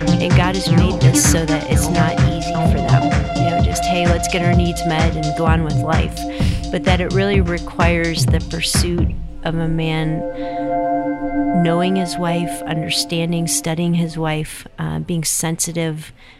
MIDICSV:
0, 0, Header, 1, 6, 480
1, 0, Start_track
1, 0, Key_signature, -1, "minor"
1, 0, Tempo, 468750
1, 1756, Time_signature, 4, 2, 24, 8
1, 14761, End_track
2, 0, Start_track
2, 0, Title_t, "String section"
2, 0, Program_c, 0, 48
2, 1757, Note_on_c, 0, 77, 88
2, 5607, Note_off_c, 0, 77, 0
2, 14761, End_track
3, 0, Start_track
3, 0, Title_t, "Ambient pad"
3, 0, Program_c, 1, 92
3, 0, Note_on_c, 1, 62, 77
3, 0, Note_on_c, 1, 72, 100
3, 0, Note_on_c, 1, 79, 87
3, 1992, Note_on_c, 1, 77, 75
3, 2449, Note_off_c, 1, 79, 0
3, 7516, Note_off_c, 1, 72, 0
3, 7517, Note_off_c, 1, 62, 0
3, 7517, Note_off_c, 1, 77, 0
3, 9195, Note_on_c, 1, 62, 76
3, 9273, Note_on_c, 1, 72, 75
3, 9585, Note_on_c, 1, 77, 77
3, 14054, Note_off_c, 1, 62, 0
3, 14054, Note_off_c, 1, 77, 0
3, 14055, Note_off_c, 1, 72, 0
3, 14761, End_track
4, 0, Start_track
4, 0, Title_t, "Acid bass"
4, 0, Program_c, 2, 38
4, 76, Note_on_c, 2, 53, 103
4, 147, Note_off_c, 2, 53, 0
4, 316, Note_on_c, 2, 48, 105
4, 386, Note_off_c, 2, 48, 0
4, 684, Note_on_c, 2, 52, 78
4, 796, Note_on_c, 2, 57, 101
4, 811, Note_off_c, 2, 52, 0
4, 924, Note_on_c, 2, 52, 78
4, 939, Note_off_c, 2, 57, 0
4, 985, Note_off_c, 2, 52, 0
4, 1035, Note_on_c, 2, 48, 102
4, 1106, Note_off_c, 2, 48, 0
4, 1164, Note_on_c, 2, 62, 81
4, 1226, Note_off_c, 2, 62, 0
4, 1277, Note_on_c, 2, 50, 86
4, 1382, Note_off_c, 2, 50, 0
4, 1516, Note_on_c, 2, 62, 78
4, 1587, Note_off_c, 2, 62, 0
4, 1757, Note_on_c, 2, 50, 79
4, 1885, Note_on_c, 2, 52, 79
4, 1900, Note_off_c, 2, 50, 0
4, 1946, Note_off_c, 2, 52, 0
4, 1997, Note_on_c, 2, 53, 102
4, 2067, Note_off_c, 2, 53, 0
4, 2237, Note_on_c, 2, 48, 101
4, 2307, Note_off_c, 2, 48, 0
4, 2605, Note_on_c, 2, 52, 78
4, 2717, Note_on_c, 2, 57, 100
4, 2732, Note_off_c, 2, 52, 0
4, 2845, Note_on_c, 2, 52, 76
4, 2860, Note_off_c, 2, 57, 0
4, 2906, Note_off_c, 2, 52, 0
4, 2957, Note_on_c, 2, 48, 100
4, 3027, Note_off_c, 2, 48, 0
4, 3085, Note_on_c, 2, 62, 75
4, 3146, Note_off_c, 2, 62, 0
4, 3196, Note_on_c, 2, 50, 85
4, 3302, Note_off_c, 2, 50, 0
4, 3437, Note_on_c, 2, 62, 76
4, 3507, Note_off_c, 2, 62, 0
4, 14761, End_track
5, 0, Start_track
5, 0, Title_t, "Shekere"
5, 70, Note_on_c, 9, 82, 88
5, 173, Note_off_c, 9, 82, 0
5, 203, Note_on_c, 9, 82, 36
5, 306, Note_off_c, 9, 82, 0
5, 319, Note_on_c, 9, 82, 55
5, 421, Note_off_c, 9, 82, 0
5, 443, Note_on_c, 9, 82, 33
5, 545, Note_off_c, 9, 82, 0
5, 559, Note_on_c, 9, 82, 96
5, 662, Note_off_c, 9, 82, 0
5, 684, Note_on_c, 9, 82, 37
5, 786, Note_off_c, 9, 82, 0
5, 798, Note_on_c, 9, 82, 47
5, 900, Note_off_c, 9, 82, 0
5, 928, Note_on_c, 9, 82, 33
5, 1030, Note_off_c, 9, 82, 0
5, 1040, Note_on_c, 9, 82, 82
5, 1142, Note_off_c, 9, 82, 0
5, 1159, Note_on_c, 9, 82, 41
5, 1261, Note_off_c, 9, 82, 0
5, 1286, Note_on_c, 9, 82, 50
5, 1388, Note_off_c, 9, 82, 0
5, 1412, Note_on_c, 9, 82, 37
5, 1515, Note_off_c, 9, 82, 0
5, 1528, Note_on_c, 9, 82, 95
5, 1630, Note_off_c, 9, 82, 0
5, 1647, Note_on_c, 9, 82, 36
5, 1749, Note_off_c, 9, 82, 0
5, 1757, Note_on_c, 9, 82, 48
5, 1860, Note_off_c, 9, 82, 0
5, 1887, Note_on_c, 9, 82, 37
5, 1989, Note_off_c, 9, 82, 0
5, 1996, Note_on_c, 9, 82, 97
5, 2098, Note_off_c, 9, 82, 0
5, 2129, Note_on_c, 9, 82, 43
5, 2230, Note_off_c, 9, 82, 0
5, 2230, Note_on_c, 9, 82, 47
5, 2333, Note_off_c, 9, 82, 0
5, 2365, Note_on_c, 9, 82, 37
5, 2467, Note_off_c, 9, 82, 0
5, 2474, Note_on_c, 9, 82, 82
5, 2577, Note_off_c, 9, 82, 0
5, 2603, Note_on_c, 9, 82, 36
5, 2706, Note_off_c, 9, 82, 0
5, 2717, Note_on_c, 9, 82, 49
5, 2819, Note_off_c, 9, 82, 0
5, 2838, Note_on_c, 9, 82, 37
5, 2941, Note_off_c, 9, 82, 0
5, 2952, Note_on_c, 9, 82, 96
5, 3055, Note_off_c, 9, 82, 0
5, 3089, Note_on_c, 9, 82, 35
5, 3192, Note_off_c, 9, 82, 0
5, 3194, Note_on_c, 9, 82, 53
5, 3296, Note_off_c, 9, 82, 0
5, 3324, Note_on_c, 9, 82, 39
5, 3426, Note_off_c, 9, 82, 0
5, 3436, Note_on_c, 9, 82, 90
5, 3539, Note_off_c, 9, 82, 0
5, 3565, Note_on_c, 9, 82, 36
5, 3667, Note_off_c, 9, 82, 0
5, 3677, Note_on_c, 9, 82, 49
5, 3779, Note_off_c, 9, 82, 0
5, 3805, Note_on_c, 9, 82, 37
5, 3907, Note_off_c, 9, 82, 0
5, 3923, Note_on_c, 9, 82, 92
5, 4025, Note_off_c, 9, 82, 0
5, 4045, Note_on_c, 9, 82, 38
5, 4147, Note_off_c, 9, 82, 0
5, 4157, Note_on_c, 9, 82, 53
5, 4260, Note_off_c, 9, 82, 0
5, 4292, Note_on_c, 9, 82, 36
5, 4394, Note_off_c, 9, 82, 0
5, 4395, Note_on_c, 9, 82, 86
5, 4497, Note_off_c, 9, 82, 0
5, 4537, Note_on_c, 9, 82, 36
5, 4636, Note_off_c, 9, 82, 0
5, 4636, Note_on_c, 9, 82, 57
5, 4738, Note_off_c, 9, 82, 0
5, 4764, Note_on_c, 9, 82, 35
5, 4867, Note_off_c, 9, 82, 0
5, 4882, Note_on_c, 9, 82, 82
5, 4985, Note_off_c, 9, 82, 0
5, 5010, Note_on_c, 9, 82, 38
5, 5112, Note_off_c, 9, 82, 0
5, 5117, Note_on_c, 9, 82, 54
5, 5219, Note_off_c, 9, 82, 0
5, 5242, Note_on_c, 9, 82, 36
5, 5345, Note_off_c, 9, 82, 0
5, 5365, Note_on_c, 9, 82, 89
5, 5467, Note_off_c, 9, 82, 0
5, 5485, Note_on_c, 9, 82, 38
5, 5587, Note_off_c, 9, 82, 0
5, 14761, End_track
6, 0, Start_track
6, 0, Title_t, "Drums"
6, 75, Note_on_c, 9, 46, 108
6, 75, Note_on_c, 9, 47, 83
6, 75, Note_on_c, 9, 51, 85
6, 75, Note_on_c, 9, 63, 62
6, 178, Note_off_c, 9, 46, 0
6, 178, Note_off_c, 9, 47, 0
6, 178, Note_off_c, 9, 51, 0
6, 178, Note_off_c, 9, 63, 0
6, 204, Note_on_c, 9, 42, 41
6, 306, Note_off_c, 9, 42, 0
6, 315, Note_on_c, 9, 36, 117
6, 315, Note_on_c, 9, 42, 86
6, 315, Note_on_c, 9, 51, 60
6, 316, Note_on_c, 9, 39, 127
6, 418, Note_off_c, 9, 36, 0
6, 418, Note_off_c, 9, 42, 0
6, 418, Note_off_c, 9, 51, 0
6, 419, Note_off_c, 9, 39, 0
6, 444, Note_on_c, 9, 42, 56
6, 444, Note_on_c, 9, 63, 58
6, 546, Note_off_c, 9, 42, 0
6, 546, Note_off_c, 9, 63, 0
6, 556, Note_on_c, 9, 46, 105
6, 556, Note_on_c, 9, 51, 84
6, 658, Note_off_c, 9, 46, 0
6, 658, Note_off_c, 9, 51, 0
6, 684, Note_on_c, 9, 42, 41
6, 684, Note_on_c, 9, 47, 80
6, 786, Note_off_c, 9, 42, 0
6, 786, Note_off_c, 9, 47, 0
6, 796, Note_on_c, 9, 36, 118
6, 796, Note_on_c, 9, 42, 84
6, 796, Note_on_c, 9, 51, 57
6, 796, Note_on_c, 9, 63, 59
6, 898, Note_off_c, 9, 36, 0
6, 898, Note_off_c, 9, 42, 0
6, 898, Note_off_c, 9, 51, 0
6, 898, Note_off_c, 9, 63, 0
6, 924, Note_on_c, 9, 46, 60
6, 1026, Note_off_c, 9, 46, 0
6, 1036, Note_on_c, 9, 46, 105
6, 1036, Note_on_c, 9, 51, 82
6, 1138, Note_off_c, 9, 46, 0
6, 1138, Note_off_c, 9, 51, 0
6, 1164, Note_on_c, 9, 42, 38
6, 1164, Note_on_c, 9, 63, 60
6, 1267, Note_off_c, 9, 42, 0
6, 1267, Note_off_c, 9, 63, 0
6, 1276, Note_on_c, 9, 36, 118
6, 1276, Note_on_c, 9, 42, 87
6, 1276, Note_on_c, 9, 51, 61
6, 1277, Note_on_c, 9, 39, 127
6, 1378, Note_off_c, 9, 36, 0
6, 1379, Note_off_c, 9, 42, 0
6, 1379, Note_off_c, 9, 51, 0
6, 1380, Note_off_c, 9, 39, 0
6, 1405, Note_on_c, 9, 42, 58
6, 1507, Note_off_c, 9, 42, 0
6, 1516, Note_on_c, 9, 46, 105
6, 1516, Note_on_c, 9, 51, 85
6, 1516, Note_on_c, 9, 63, 59
6, 1619, Note_off_c, 9, 46, 0
6, 1619, Note_off_c, 9, 51, 0
6, 1619, Note_off_c, 9, 63, 0
6, 1645, Note_on_c, 9, 42, 40
6, 1747, Note_off_c, 9, 42, 0
6, 1756, Note_on_c, 9, 36, 121
6, 1757, Note_on_c, 9, 49, 93
6, 1859, Note_off_c, 9, 36, 0
6, 1859, Note_off_c, 9, 49, 0
6, 1996, Note_on_c, 9, 46, 107
6, 1996, Note_on_c, 9, 47, 83
6, 2098, Note_off_c, 9, 46, 0
6, 2098, Note_off_c, 9, 47, 0
6, 2236, Note_on_c, 9, 36, 112
6, 2237, Note_on_c, 9, 39, 125
6, 2339, Note_off_c, 9, 36, 0
6, 2340, Note_off_c, 9, 39, 0
6, 2476, Note_on_c, 9, 46, 105
6, 2579, Note_off_c, 9, 46, 0
6, 2716, Note_on_c, 9, 36, 118
6, 2819, Note_off_c, 9, 36, 0
6, 2957, Note_on_c, 9, 46, 104
6, 3060, Note_off_c, 9, 46, 0
6, 3197, Note_on_c, 9, 36, 119
6, 3198, Note_on_c, 9, 39, 126
6, 3299, Note_off_c, 9, 36, 0
6, 3300, Note_off_c, 9, 39, 0
6, 3438, Note_on_c, 9, 46, 107
6, 3438, Note_on_c, 9, 47, 81
6, 3540, Note_off_c, 9, 46, 0
6, 3540, Note_off_c, 9, 47, 0
6, 3677, Note_on_c, 9, 36, 117
6, 3779, Note_off_c, 9, 36, 0
6, 3807, Note_on_c, 9, 39, 38
6, 3909, Note_off_c, 9, 39, 0
6, 3917, Note_on_c, 9, 46, 108
6, 4020, Note_off_c, 9, 46, 0
6, 4157, Note_on_c, 9, 36, 116
6, 4158, Note_on_c, 9, 39, 121
6, 4259, Note_off_c, 9, 36, 0
6, 4260, Note_off_c, 9, 39, 0
6, 4398, Note_on_c, 9, 46, 111
6, 4500, Note_off_c, 9, 46, 0
6, 4525, Note_on_c, 9, 47, 82
6, 4628, Note_off_c, 9, 47, 0
6, 4637, Note_on_c, 9, 36, 117
6, 4740, Note_off_c, 9, 36, 0
6, 4766, Note_on_c, 9, 46, 62
6, 4868, Note_off_c, 9, 46, 0
6, 4877, Note_on_c, 9, 46, 103
6, 4979, Note_off_c, 9, 46, 0
6, 5117, Note_on_c, 9, 36, 118
6, 5118, Note_on_c, 9, 39, 125
6, 5219, Note_off_c, 9, 36, 0
6, 5220, Note_off_c, 9, 39, 0
6, 5357, Note_on_c, 9, 46, 107
6, 5460, Note_off_c, 9, 46, 0
6, 5597, Note_on_c, 9, 36, 117
6, 5699, Note_off_c, 9, 36, 0
6, 5837, Note_on_c, 9, 46, 107
6, 5837, Note_on_c, 9, 47, 85
6, 5940, Note_off_c, 9, 46, 0
6, 5940, Note_off_c, 9, 47, 0
6, 6077, Note_on_c, 9, 36, 119
6, 6078, Note_on_c, 9, 39, 118
6, 6179, Note_off_c, 9, 36, 0
6, 6180, Note_off_c, 9, 39, 0
6, 6317, Note_on_c, 9, 46, 109
6, 6420, Note_off_c, 9, 46, 0
6, 6557, Note_on_c, 9, 36, 119
6, 6659, Note_off_c, 9, 36, 0
6, 6797, Note_on_c, 9, 46, 105
6, 6899, Note_off_c, 9, 46, 0
6, 7037, Note_on_c, 9, 36, 121
6, 7038, Note_on_c, 9, 39, 121
6, 7139, Note_off_c, 9, 36, 0
6, 7140, Note_off_c, 9, 39, 0
6, 7277, Note_on_c, 9, 46, 109
6, 7277, Note_on_c, 9, 47, 84
6, 7379, Note_off_c, 9, 46, 0
6, 7379, Note_off_c, 9, 47, 0
6, 7517, Note_on_c, 9, 36, 114
6, 7619, Note_off_c, 9, 36, 0
6, 7646, Note_on_c, 9, 39, 36
6, 7748, Note_off_c, 9, 39, 0
6, 7756, Note_on_c, 9, 46, 105
6, 7859, Note_off_c, 9, 46, 0
6, 7996, Note_on_c, 9, 36, 116
6, 7997, Note_on_c, 9, 39, 113
6, 8099, Note_off_c, 9, 36, 0
6, 8099, Note_off_c, 9, 39, 0
6, 8236, Note_on_c, 9, 46, 106
6, 8338, Note_off_c, 9, 46, 0
6, 8364, Note_on_c, 9, 47, 84
6, 8466, Note_off_c, 9, 47, 0
6, 8476, Note_on_c, 9, 36, 120
6, 8579, Note_off_c, 9, 36, 0
6, 8604, Note_on_c, 9, 46, 59
6, 8706, Note_off_c, 9, 46, 0
6, 8715, Note_on_c, 9, 46, 101
6, 8818, Note_off_c, 9, 46, 0
6, 8956, Note_on_c, 9, 36, 120
6, 8956, Note_on_c, 9, 39, 112
6, 9058, Note_off_c, 9, 39, 0
6, 9059, Note_off_c, 9, 36, 0
6, 9196, Note_on_c, 9, 36, 105
6, 9298, Note_off_c, 9, 36, 0
6, 14761, End_track
0, 0, End_of_file